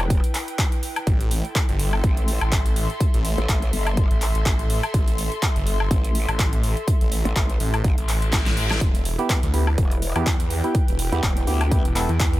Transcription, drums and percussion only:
0.10 kick loud
0.10 closed hi-hat medium
0.24 closed hi-hat medium
0.34 clap medium
0.34 open hi-hat loud
0.48 closed hi-hat soft
0.59 kick loud
0.59 clap loud
0.59 closed hi-hat medium
0.72 closed hi-hat medium
0.83 open hi-hat loud
0.96 closed hi-hat soft
0.96 high woodblock medium
1.07 kick loud
1.07 closed hi-hat medium
1.21 closed hi-hat medium
1.31 open hi-hat loud
1.45 closed hi-hat soft
1.55 kick loud
1.55 clap loud
1.55 closed hi-hat medium
1.69 closed hi-hat medium
1.79 open hi-hat loud
1.93 high woodblock medium
2.04 kick loud
2.04 closed hi-hat medium
2.17 closed hi-hat medium
2.28 open hi-hat loud
2.41 closed hi-hat soft
2.41 high woodblock medium
2.52 kick loud
2.52 clap loud
2.52 closed hi-hat medium
2.66 closed hi-hat medium
2.76 open hi-hat medium
2.90 closed hi-hat soft
3.00 kick loud
3.00 closed hi-hat medium
3.14 closed hi-hat medium
3.25 open hi-hat loud
3.38 closed hi-hat soft
3.49 kick loud
3.49 clap loud
3.49 closed hi-hat medium
3.62 closed hi-hat medium
3.73 open hi-hat medium
3.87 closed hi-hat soft
3.87 high woodblock medium
3.97 kick loud
3.97 closed hi-hat medium
4.11 closed hi-hat medium
4.21 clap medium
4.21 open hi-hat loud
4.35 closed hi-hat soft
4.46 kick loud
4.46 clap loud
4.46 closed hi-hat medium
4.59 closed hi-hat medium
4.70 open hi-hat medium
4.83 closed hi-hat soft
4.83 high woodblock medium
4.94 kick loud
4.94 closed hi-hat medium
5.08 closed hi-hat medium
5.18 open hi-hat loud
5.32 closed hi-hat soft
5.42 kick loud
5.42 clap loud
5.42 closed hi-hat medium
5.56 closed hi-hat medium
5.67 open hi-hat medium
5.80 high woodblock medium
5.91 kick loud
5.91 closed hi-hat medium
6.04 closed hi-hat medium
6.15 open hi-hat loud
6.29 closed hi-hat soft
6.29 high woodblock medium
6.39 kick loud
6.39 clap loud
6.39 closed hi-hat medium
6.53 closed hi-hat medium
6.63 open hi-hat medium
6.77 closed hi-hat soft
6.88 kick loud
6.88 closed hi-hat medium
7.01 closed hi-hat medium
7.12 open hi-hat loud
7.25 closed hi-hat soft
7.36 kick loud
7.36 clap loud
7.36 closed hi-hat medium
7.50 closed hi-hat medium
7.60 open hi-hat medium
7.74 closed hi-hat soft
7.74 high woodblock medium
7.84 kick loud
7.84 closed hi-hat medium
7.98 closed hi-hat medium
8.09 clap medium
8.09 open hi-hat loud
8.22 closed hi-hat soft
8.33 kick loud
8.33 snare medium
8.33 clap loud
8.33 closed hi-hat medium
8.46 snare medium
8.46 closed hi-hat medium
8.57 open hi-hat medium
8.71 snare medium
8.71 closed hi-hat soft
8.71 high woodblock medium
8.81 kick loud
8.81 closed hi-hat medium
8.95 closed hi-hat medium
9.05 open hi-hat loud
9.19 closed hi-hat soft
9.30 kick loud
9.30 clap loud
9.30 closed hi-hat medium
9.43 closed hi-hat medium
9.54 open hi-hat medium
9.67 high woodblock medium
9.78 kick loud
9.78 closed hi-hat medium
9.91 closed hi-hat medium
10.02 open hi-hat loud
10.16 closed hi-hat soft
10.16 high woodblock medium
10.26 kick loud
10.26 clap loud
10.26 closed hi-hat medium
10.40 closed hi-hat medium
10.50 open hi-hat medium
10.64 closed hi-hat soft
10.75 kick loud
10.75 closed hi-hat medium
10.88 closed hi-hat medium
10.99 open hi-hat loud
11.13 closed hi-hat soft
11.23 kick loud
11.23 clap loud
11.23 closed hi-hat medium
11.37 closed hi-hat medium
11.47 open hi-hat loud
11.61 closed hi-hat soft
11.61 high woodblock medium
11.71 kick loud
11.71 closed hi-hat medium
11.85 closed hi-hat medium
11.96 clap medium
11.96 open hi-hat loud
12.09 closed hi-hat soft
12.20 kick loud
12.20 clap loud
12.20 closed hi-hat medium
12.33 closed hi-hat medium

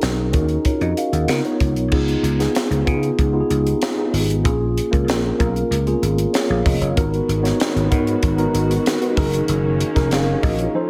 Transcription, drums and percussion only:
0.01 snare loud
0.01 closed hi-hat medium
0.33 kick medium
0.33 closed hi-hat medium
0.49 closed hi-hat soft
0.65 kick medium
0.65 closed hi-hat medium
0.81 closed hi-hat soft
0.97 closed hi-hat medium
1.13 closed hi-hat soft
1.28 snare medium
1.28 closed hi-hat medium
1.45 closed hi-hat soft
1.60 kick medium
1.60 closed hi-hat medium
1.76 closed hi-hat soft
1.92 kick loud
1.92 crash medium
2.08 closed hi-hat soft
2.24 closed hi-hat medium
2.40 snare soft
2.40 closed hi-hat soft
2.55 snare medium
2.55 closed hi-hat medium
2.72 closed hi-hat soft
2.87 kick loud
2.87 closed hi-hat medium
3.03 closed hi-hat soft
3.19 kick loud
3.19 closed hi-hat medium
3.50 closed hi-hat medium
3.67 closed hi-hat soft
3.82 snare loud
3.82 closed hi-hat medium
4.14 open hi-hat medium
4.30 closed hi-hat soft
4.45 kick loud
4.45 closed hi-hat medium
4.78 closed hi-hat medium
4.93 kick medium
4.93 closed hi-hat soft
5.08 snare loud
5.08 closed hi-hat medium
5.40 kick loud
5.40 closed hi-hat medium
5.56 closed hi-hat soft
5.72 closed hi-hat medium
5.87 closed hi-hat soft
6.03 closed hi-hat medium
6.18 closed hi-hat soft
6.34 snare medium
6.34 closed hi-hat medium
6.66 kick loud
6.66 open hi-hat medium
6.82 closed hi-hat soft
6.97 kick loud
6.97 closed hi-hat medium
7.14 closed hi-hat soft
7.29 closed hi-hat medium
7.45 snare soft
7.45 closed hi-hat soft
7.60 snare loud
7.60 closed hi-hat medium
7.77 closed hi-hat soft
7.92 kick loud
7.92 closed hi-hat medium
8.07 closed hi-hat soft
8.23 kick loud
8.23 closed hi-hat medium
8.38 closed hi-hat soft
8.55 closed hi-hat medium
8.71 closed hi-hat medium
8.86 snare loud
8.86 closed hi-hat medium
9.02 closed hi-hat soft
9.17 kick loud
9.17 open hi-hat medium
9.33 closed hi-hat soft
9.48 closed hi-hat medium
9.81 closed hi-hat medium
9.96 kick medium
9.96 snare soft
9.96 closed hi-hat soft
10.11 snare loud
10.11 closed hi-hat medium
10.43 kick loud
10.43 open hi-hat medium
10.59 closed hi-hat soft

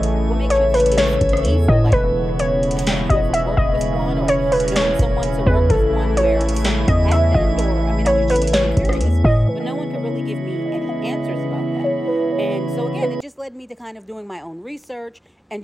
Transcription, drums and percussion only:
0.03 closed hi-hat medium
0.50 closed hi-hat medium
0.74 closed hi-hat soft
0.74 open hi-hat medium
0.80 closed hi-hat medium
0.86 closed hi-hat medium
0.92 closed hi-hat medium
0.98 snare loud
0.98 closed hi-hat medium
1.21 kick loud
1.21 closed hi-hat medium
1.29 closed hi-hat medium
1.33 cross-stick loud
1.33 closed hi-hat medium
1.45 closed hi-hat medium
1.68 kick loud
1.92 kick loud
1.92 closed hi-hat medium
2.39 closed hi-hat medium
2.63 closed hi-hat soft
2.71 closed hi-hat medium
2.79 closed hi-hat medium
2.87 snare loud
2.87 closed hi-hat medium
3.10 kick loud
3.10 closed hi-hat medium
3.34 closed hi-hat medium
3.58 kick loud
3.81 closed hi-hat medium
4.28 closed hi-hat medium
4.52 closed hi-hat soft
4.52 open hi-hat medium
4.60 closed hi-hat medium
4.68 closed hi-hat medium
4.76 snare loud
4.76 closed hi-hat medium
4.99 kick medium
4.99 closed hi-hat medium
5.23 closed hi-hat medium
5.46 kick loud
5.70 kick loud
5.70 closed hi-hat medium
6.17 closed hi-hat medium
6.41 closed hi-hat soft
6.49 closed hi-hat medium
6.56 closed hi-hat medium
6.65 snare loud
6.65 closed hi-hat medium
6.88 kick medium
6.88 closed hi-hat medium
7.12 closed hi-hat medium
7.35 kick loud
7.59 closed hi-hat medium
8.06 closed hi-hat medium
8.30 closed hi-hat soft
8.30 open hi-hat medium
8.36 closed hi-hat medium
8.42 closed hi-hat medium
8.47 closed hi-hat medium
8.54 snare loud
8.54 closed hi-hat medium
8.77 kick medium
8.77 closed hi-hat medium
8.85 closed hi-hat medium
8.89 cross-stick medium
8.89 closed hi-hat medium
9.01 closed hi-hat medium
9.24 kick loud

